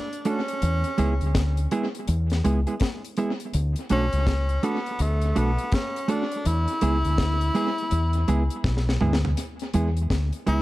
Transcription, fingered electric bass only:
0, 0, Header, 1, 2, 480
1, 0, Start_track
1, 0, Tempo, 729040
1, 410, Time_signature, 4, 2, 24, 8
1, 6986, End_track
2, 0, Start_track
2, 0, Title_t, "Fingered electric bass"
2, 0, Program_c, 0, 33
2, 414, Note_on_c, 0, 40, 109
2, 543, Note_off_c, 0, 40, 0
2, 652, Note_on_c, 0, 37, 87
2, 781, Note_off_c, 0, 37, 0
2, 802, Note_on_c, 0, 38, 78
2, 1092, Note_off_c, 0, 38, 0
2, 1373, Note_on_c, 0, 40, 105
2, 1583, Note_off_c, 0, 40, 0
2, 1614, Note_on_c, 0, 37, 97
2, 1742, Note_off_c, 0, 37, 0
2, 2334, Note_on_c, 0, 38, 106
2, 2462, Note_off_c, 0, 38, 0
2, 2574, Note_on_c, 0, 35, 92
2, 2702, Note_off_c, 0, 35, 0
2, 2721, Note_on_c, 0, 37, 86
2, 3011, Note_off_c, 0, 37, 0
2, 3292, Note_on_c, 0, 38, 98
2, 3501, Note_off_c, 0, 38, 0
2, 3534, Note_on_c, 0, 35, 90
2, 3662, Note_off_c, 0, 35, 0
2, 4254, Note_on_c, 0, 40, 114
2, 4382, Note_off_c, 0, 40, 0
2, 4494, Note_on_c, 0, 37, 85
2, 4622, Note_off_c, 0, 37, 0
2, 4643, Note_on_c, 0, 38, 82
2, 4932, Note_off_c, 0, 38, 0
2, 5214, Note_on_c, 0, 40, 104
2, 5423, Note_off_c, 0, 40, 0
2, 5452, Note_on_c, 0, 37, 89
2, 5581, Note_off_c, 0, 37, 0
2, 5693, Note_on_c, 0, 35, 91
2, 5903, Note_off_c, 0, 35, 0
2, 5935, Note_on_c, 0, 38, 88
2, 6144, Note_off_c, 0, 38, 0
2, 6417, Note_on_c, 0, 40, 97
2, 6626, Note_off_c, 0, 40, 0
2, 6655, Note_on_c, 0, 38, 77
2, 6784, Note_off_c, 0, 38, 0
2, 6898, Note_on_c, 0, 37, 77
2, 6986, Note_off_c, 0, 37, 0
2, 6986, End_track
0, 0, End_of_file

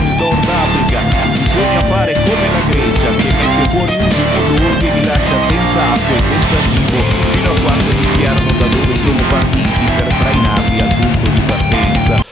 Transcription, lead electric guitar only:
0, 0, Header, 1, 2, 480
1, 0, Start_track
1, 0, Key_signature, -1, "minor"
1, 0, Tempo, 460829
1, 930, Time_signature, 4, 2, 24, 8
1, 12731, End_track
2, 0, Start_track
2, 0, Title_t, "Lead electric guitar"
2, 0, Program_c, 0, 29
2, 0, Note_on_c, 0, 79, 93
2, 178, Note_off_c, 0, 79, 0
2, 202, Note_on_c, 0, 81, 116
2, 675, Note_off_c, 0, 81, 0
2, 688, Note_on_c, 0, 81, 101
2, 912, Note_off_c, 0, 81, 0
2, 932, Note_on_c, 0, 77, 93
2, 1273, Note_off_c, 0, 77, 0
2, 1285, Note_on_c, 0, 77, 94
2, 1647, Note_off_c, 0, 77, 0
2, 1651, Note_on_c, 0, 74, 69
2, 2568, Note_off_c, 0, 74, 0
2, 2845, Note_on_c, 0, 69, 99
2, 3077, Note_off_c, 0, 69, 0
2, 3090, Note_on_c, 0, 69, 84
2, 3332, Note_on_c, 0, 77, 99
2, 3337, Note_off_c, 0, 69, 0
2, 3558, Note_off_c, 0, 77, 0
2, 3570, Note_on_c, 0, 77, 107
2, 4017, Note_off_c, 0, 77, 0
2, 4048, Note_on_c, 0, 75, 94
2, 4283, Note_off_c, 0, 75, 0
2, 4288, Note_on_c, 0, 74, 95
2, 4529, Note_on_c, 0, 69, 86
2, 4536, Note_off_c, 0, 74, 0
2, 4765, Note_off_c, 0, 69, 0
2, 4769, Note_on_c, 0, 72, 92
2, 4916, Note_off_c, 0, 72, 0
2, 4928, Note_on_c, 0, 72, 67
2, 5006, Note_off_c, 0, 72, 0
2, 5008, Note_on_c, 0, 74, 96
2, 5490, Note_off_c, 0, 74, 0
2, 5494, Note_on_c, 0, 75, 78
2, 5729, Note_off_c, 0, 75, 0
2, 5733, Note_on_c, 0, 77, 80
2, 6411, Note_off_c, 0, 77, 0
2, 7175, Note_on_c, 0, 69, 81
2, 7179, Note_on_c, 0, 72, 94
2, 7396, Note_off_c, 0, 69, 0
2, 7399, Note_off_c, 0, 72, 0
2, 7407, Note_on_c, 0, 69, 72
2, 7416, Note_on_c, 0, 72, 64
2, 7633, Note_off_c, 0, 69, 0
2, 7645, Note_off_c, 0, 72, 0
2, 7649, Note_on_c, 0, 60, 70
2, 7659, Note_on_c, 0, 69, 86
2, 7874, Note_off_c, 0, 60, 0
2, 7883, Note_off_c, 0, 69, 0
2, 7891, Note_on_c, 0, 60, 78
2, 7898, Note_on_c, 0, 69, 81
2, 8116, Note_off_c, 0, 60, 0
2, 8127, Note_off_c, 0, 69, 0
2, 8131, Note_on_c, 0, 62, 70
2, 8140, Note_on_c, 0, 67, 83
2, 8355, Note_off_c, 0, 62, 0
2, 8365, Note_off_c, 0, 67, 0
2, 8367, Note_on_c, 0, 62, 81
2, 8377, Note_on_c, 0, 67, 87
2, 8593, Note_off_c, 0, 62, 0
2, 8603, Note_on_c, 0, 65, 98
2, 8608, Note_off_c, 0, 67, 0
2, 9539, Note_off_c, 0, 65, 0
2, 10057, Note_on_c, 0, 79, 89
2, 10288, Note_off_c, 0, 79, 0
2, 10297, Note_on_c, 0, 76, 89
2, 10527, Note_off_c, 0, 76, 0
2, 10538, Note_on_c, 0, 79, 84
2, 10768, Note_off_c, 0, 79, 0
2, 10773, Note_on_c, 0, 84, 99
2, 11005, Note_off_c, 0, 84, 0
2, 11016, Note_on_c, 0, 77, 93
2, 11479, Note_off_c, 0, 77, 0
2, 11977, Note_on_c, 0, 79, 109
2, 12207, Note_off_c, 0, 79, 0
2, 12226, Note_on_c, 0, 77, 103
2, 12451, Note_off_c, 0, 77, 0
2, 12468, Note_on_c, 0, 79, 94
2, 12691, Note_off_c, 0, 79, 0
2, 12700, Note_on_c, 0, 84, 94
2, 12731, Note_off_c, 0, 84, 0
2, 12731, End_track
0, 0, End_of_file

